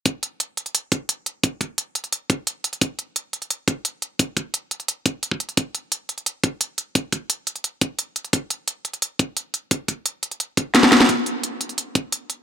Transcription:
\new DrumStaff \with { instrumentName = "Drums" } \drummode { \time 4/4 \tempo 4 = 174 <hh bd>8 hh8 hh8 hh16 hh16 hh8 <hh bd>8 hh8 hh8 | <hh bd>8 <hh bd>8 hh8 hh16 hh16 hh8 <hh bd>8 hh8 hh16 hh16 | <hh bd>8 hh8 hh8 hh16 hh16 hh8 <hh bd>8 hh8 hh8 | <hh bd>8 <hh bd>8 hh8 hh16 hh16 hh8 <hh bd>8 hh16 bd16 hh16 hh16 |
<hh bd>8 hh8 hh8 hh16 hh16 hh8 <hh bd>8 hh8 hh8 | <hh bd>8 <hh bd>8 hh8 hh16 hh16 hh8 <hh bd>8 hh8 hh16 hh16 | <hh bd>8 hh8 hh8 hh16 hh16 hh8 <hh bd>8 hh8 hh8 | <hh bd>8 <hh bd>8 hh8 hh16 hh16 hh8 <hh bd>8 <hh sn>16 <hh bd sn>16 <hh sn>16 <hh sn>16 |
<hh bd>8 hh8 hh8 hh16 hh16 hh8 <hh bd>8 hh8 hh8 | }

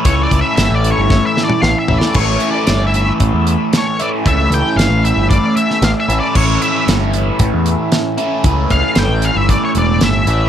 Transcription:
<<
  \new Staff \with { instrumentName = "Lead electric guitar" } { \time 4/4 \key a \major \tempo 4 = 114 \tuplet 3/2 { cis''8 d''8 e''8 e''8 d''8 cis''8~ cis''8 e''8 d''8 f''8 e''8 d''8 } | \tuplet 3/2 { cis''4 d''8~ d''8 e''8. r16 } r4 cis''8 d''8 | e''8 g''8 f''8 e''8 d''8 e''8 \tuplet 3/2 { f''8 e''8 d''8 } | cis''8 e''8 r2. |
r8 f''8 g''8 f''16 e''16 d''16 cis''16 d''8 e''4 | }
  \new Staff \with { instrumentName = "Overdriven electric guitar" } { \time 4/4 \key a \major <a, e a cis' e'>2.~ <a, e a cis' e'>8 <a, e a cis' e'>8 | <a, e a cis' e'>2.~ <a, e a cis' e'>8 <a, e a cis' e'>8 | <a, e a cis' e'>2.~ <a, e a cis' e'>8 <a, e a cis' e'>8 | <a, e a cis' e'>2.~ <a, e a cis' e'>8 <a, e a cis' e'>8 |
<a, e a cis' e'>2.~ <a, e a cis' e'>8 <a, e a cis' e'>8 | }
  \new Staff \with { instrumentName = "Picked electric bass" } { \clef bass \time 4/4 \key a \major cis,8 cis,16 r16 g,,16 a,,8 g,,8 r8. a,,16 r16 a,,16 r16 | a,,8 r8 g,,4 a,,16 e,8 r4 r16 | cis,8 cis,16 r16 g,,16 a,,8 g,,8 r8. a,,16 r16 a,,16 r16 | a,,8 r8 g,,4 a,,16 e,8 r4 r16 |
cis,8 cis,16 r16 g,,16 a,,8 g,,8 r16 e,,8 g,,8 a,,8 | }
  \new DrumStaff \with { instrumentName = "Drums" } \drummode { \time 4/4 <hh bd>8 <hh bd>8 <hh sn>8 hh8 <bd sn>8 sn16 toml16 sn8 tomfh16 sn16 | <cymc bd>8 hh8 <hh sn>8 hh8 <hh bd>8 hh8 <hh sn>8 hh8 | <hh bd>8 hh8 <hh sn>8 hh8 <hh bd>8 hh16 sn16 <hh sn>8 hh8 | <cymc bd>8 hh8 <hh sn>8 hh8 <hh bd>8 hh8 <hh sn>8 hh8 |
<hh bd>8 <hh bd>8 <hh sn>8 hh8 <hh bd>8 hh8 <hh sn>8 hh8 | }
>>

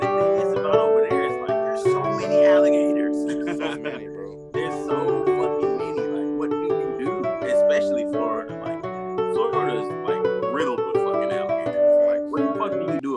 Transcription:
<<
  \new Staff \with { instrumentName = "Lute" } { \time 3/4 \key d \major \tempo 4 = 84 g'8. b'16 a'8 fis'8 g'8 fis'16 e'16 | d'2 r4 | fis'16 g'16 a'16 g'16 fis'16 a'16 g'16 a'16 b'8. a'16 | g'8 fis'16 e'16 d'4 cis'8. e'16 |
fis'8 a'16 g'16 fis'8. a'16 b'16 cis''16 b'16 a'16 | g'16 e'16 fis'16 e'16 d'4 cis'8. e'16 | }
  \new Staff \with { instrumentName = "Lute" } { \clef bass \time 3/4 \key d \major g16 e16 fis16 g16 a8 cis'16 b16 a8 cis8 | <d fis a>2. | d8 cis8 d8 e8 d4 | e8 fis8 g4 a8 e8 |
fis4 d8 e16 fis4~ fis16 | g4 b4 a16 g16 fis16 e16 | }
>>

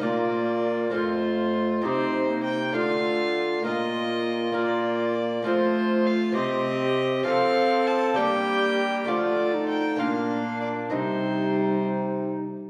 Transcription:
<<
  \new Staff \with { instrumentName = "Violin" } { \time 6/8 \key c \dorian \tempo 4. = 66 d''4. c''4. | c''4 g''8 f''4. | ees''4. d''4. | c''4 f''8 ees''4. |
f''4 a''8 g''4. | d''4 g''8 f''4 d''8 | c''4. r4. | }
  \new Staff \with { instrumentName = "Recorder" } { \time 6/8 \key c \dorian f'4. f'4. | ees'4. f'4. | f'4. f'4. | f'4. g'4. |
a'4. g'4. | f'8. ees'8. d'4. | ees'2~ ees'8 r8 | }
  \new Staff \with { instrumentName = "Lute" } { \time 6/8 \key c \dorian <bes f' d''>4. <c' f' a'>4. | <c' ees' g'>4. <a d' f'>4. | <bes f' bes'>4. <bes f' bes'>4. | <c' f' a'>4. <c' g' c''>4. |
<c' f' a'>4. <bes d' g'>4. | <a f' d''>4. <bes d' f'>4. | <c' ees'>2. | }
  \new Staff \with { instrumentName = "Lute" } { \clef bass \time 6/8 \key c \dorian bes,4. f,4. | c4. d4. | bes,2. | f4. c4. |
f4. g4. | f4. bes,4. | c2~ c8 r8 | }
  \new Staff \with { instrumentName = "Viola" } { \time 6/8 \key c \dorian bes4. a4. | c'8. bes8. a4. | bes4. bes4. | a4. c'4. |
c'4. bes4. | a4. bes4. | g2~ g8. r16 | }
  \new Staff \with { instrumentName = "Bassoon" } { \clef bass \time 6/8 \key c \dorian bes,4. f,4. | c4. d4. | bes,2. | f4. c4. |
f4. g4. | d4. bes,4. | c2~ c8 r8 | }
>>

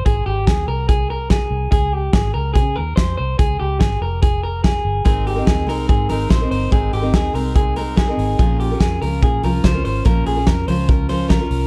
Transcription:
<<
  \new Staff \with { instrumentName = "Clean electric guitar" } { \time 4/4 \key aes \major \tempo 4 = 144 aes'8 g'8 aes'8 bes'8 aes'8 bes'8 aes'4 | aes'8 g'8 aes'8 bes'8 aes'8 bes'8 c''8 c''8 | aes'8 g'8 aes'8 bes'8 aes'8 bes'8 aes'4 | aes'8 g'8 aes'8 bes'8 aes'8 bes'8 c''8 c''8 |
aes'8 g'8 aes'8 bes'8 aes'8 bes'8 aes'4 | aes'8 g'8 aes'8 bes'8 aes'8 bes'8 c''8 c''8 | bes'8 aes'8 bes'8 c''8 bes'8 c''8 bes'4 | }
  \new Staff \with { instrumentName = "Steel-string acoustic guitar" } { \time 4/4 \key aes \major r1 | r1 | r1 | <aes c' ees' bes'>8. <c' ees' bes'>8. <aes c' ees' bes'>4 <aes c' ees' bes'>8 <aes c' ees' bes'>16 <c' ees' bes'>8. |
<aes c' ees' bes'>8. <c' ees' bes'>8. <aes c' ees' bes'>4 <aes c' ees' bes'>8 <aes c' ees' bes'>16 <c' ees' bes'>8. | <bes, f des' f' bes'>8. <des' f' bes'>8. <f des' f' bes'>4 <f des' f' bes'>8 <f des' f' bes'>16 <des' f' bes'>8. | <bes, f des' f' bes'>8. <des' f' bes'>8. <f des' f' bes'>4 <f des' f' bes'>8 <f des' f' bes'>16 <des' f' bes'>8. | }
  \new Staff \with { instrumentName = "Fingered electric bass" } { \clef bass \time 4/4 \key aes \major aes,,8 aes,,8 ees,8 c,2 c,8 | des,4 aes,,8 des,8 des8 ees,8 f,8 c,8 | des,8 des,8 aes,,8 f,,2 g,,8 | aes,,4 ees,8 c,8 aes,8 aes,,8 bes,,8 g,,8 |
aes,,8 aes,,8 r8 c,2 aes,,8 | bes,,4 f,8 des,8 bes,8 c,8 des,8 aes,,8 | bes,,8 bes,,8 f,8 des,2 c,8 | }
  \new DrumStaff \with { instrumentName = "Drums" } \drummode { \time 4/4 <hh bd>4 <hh bd sn>4 <hh bd>4 <hh bd sn>4 | <hh bd>4 <hh bd sn>4 <hh bd>4 <hh bd sn>4 | <hh bd>4 <hh bd sn>4 <hh bd>4 <hh bd sn>4 | <hh bd>8 hho8 <hh bd sn>8 hho8 <hh bd>8 hho8 <hh bd sn>8 hho8 |
<hh bd>8 hho8 <hh bd sn>8 hho8 <hh bd>8 hho8 <hh bd sn>8 hho8 | <hh bd>8 hho8 <hh bd sn>8 hho8 <hh bd>8 hho8 <hh bd sn>8 hho8 | <hh bd>8 hho8 <hh bd sn>8 hho8 <hh bd>8 hho8 <hh bd sn>8 hho8 | }
>>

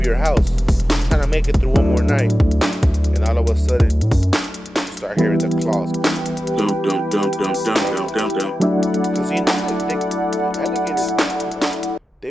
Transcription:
<<
  \new Staff \with { instrumentName = "Analog synth pad" } { \time 4/4 \key d \mixolydian \tempo 4 = 140 << { r1 | r1 | r1 | <g' b' g''>1~ |
<g' b' g''>1 | <a' d'' fis''>1~ | <a' d'' fis''>1 | } \\ { r1 | r1 | r1 | e'1~ |
e'1~ | e'1~ | e'1 | } >> }
  \new Staff \with { instrumentName = "Synth keys" } { \time 4/4 \key d \mixolydian <e g b e'>1 | <fis a d' e'>1~ | <fis a d' e'>1 | <e g b e'>1~ |
<e g b e'>1 | <fis a d' e'>1~ | <fis a d' e'>1 | }
  \new Staff \with { instrumentName = "808-style bass" } { \clef bass \time 4/4 \key d \mixolydian e,,8. e,,8. e,,4 e,,4 e,,8 | d,8. a,8. d,8 r8 d,4.~ | d,8. d,8 a,16 fis,8 r2 | r1 |
r1 | r1 | r1 | }
  \new DrumStaff \with { instrumentName = "Drums" } \drummode { \time 4/4 hh8 hh16 <hh bd>16 hh16 hh16 <hho bd>16 hh16 <hc hh sn>16 hh16 <hh bd>16 hh16 hh16 hh16 <hh bd>8 | <hh bd>8 hh16 hh16 hh16 hh16 bd16 hh16 <hc hh sn>16 hh16 <hh bd>16 hh16 hh16 hh16 hh8 | hh8 hh16 <hh bd>16 hh16 hh16 <hho bd>16 hh16 <hc hh sn>16 hh16 hh16 hh16 <hc hh sn>16 hh16 hh8 | hh8 hh16 hh16 hh16 hh8 hh16 <hc hh sn>16 hh16 hh16 hh16 hh16 hh16 hh8 |
hh8 hh16 hh16 hh16 hh16 hho16 hh16 <hc hh sn>16 hh16 hh16 hh16 hh16 hh16 hh8 | hh8 hh16 hh16 hh16 hh8 hh16 <hc hh sn>16 hh16 hh16 hh16 hh16 hh16 hh8 | hh8 hh16 hh16 hh16 hh16 hho16 hh16 <hc hh sn>16 hh16 hh16 hh16 <hc hh sn>16 hh16 hh8 | }
>>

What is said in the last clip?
your house, trying to make it through one more night, and all of a sudden, you just start hearing the claws clack. Dum dum dum dum dum dum dum dum. Cause you know they they alligators be you know they